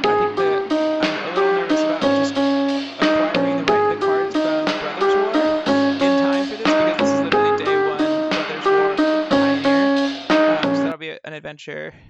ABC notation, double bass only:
X:1
M:11/8
L:1/8
Q:1/4=91
K:Cphr
V:1 name="Double bass" clef=bass
A,,,6 A,,,4 B,,, | A,,,6 A,,,4 A,,, | A,,,6 A,,,4 B,,, |]